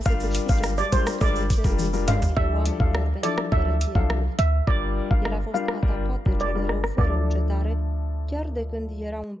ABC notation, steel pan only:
X:1
M:4/4
L:1/16
Q:1/4=104
K:Dm
V:1 name="Steel pan"
f2 z f z d c z d3 z3 f z | e z2 f z2 d z e z2 f z2 e z | d z2 f z2 f z4 z d3 z | d12 z4 |]